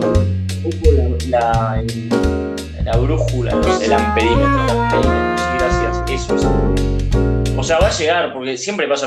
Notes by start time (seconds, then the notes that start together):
Already playing: A#2
0.01 A#3 D#4 G#4 C5, ride
0.15 F#2, ride
0.49 hi-hat pedal, ride
0.71 ride
0.84 D#2, ride
1.20 hi-hat pedal, ride
1.41 ride
1.53 A#2, ride
1.76 kick
1.89 hi-hat pedal, ride
2.10 G#3 C#4 F#4 A#4, snare, ride
2.23 D#2, ride
2.57 hi-hat pedal, ride
2.80 kick
2.93 A#1, ride
3.28 hi-hat pedal, ride
3.50 E2 A#3 D#4 G#4 C5, ride
3.62 D#2, ride
3.66 F#3 F#4
3.87 G#3 G#4
3.98 hi-hat pedal, ride
4.20 A#3 A#4, ride
4.33 A#1 C#4 C#5
4.56 C4 C5
4.68 A#3 A#4, hi-hat pedal, ride
4.90 A#3 D#4 G#4 C5, ride
5.03 D#2 F3 F4, ride
5.37 hi-hat pedal, ride
5.59 muted upright bass stroke, ride
5.71 A#1
6.07 hi-hat pedal, ride
6.28 G#3 C#4 F#4 A#4, muted upright bass stroke, ride
6.42 F#1 G3 C4 F4 A4, ride
6.65 G#3 C#4 F#4 A#4
6.77 hi-hat pedal, ride
6.99 ride
7.11 A#1 G#3 C#4 F#4 A#4, ride
7.45 hi-hat pedal, ride
7.68 muted upright bass stroke, ride
7.81 kick, crash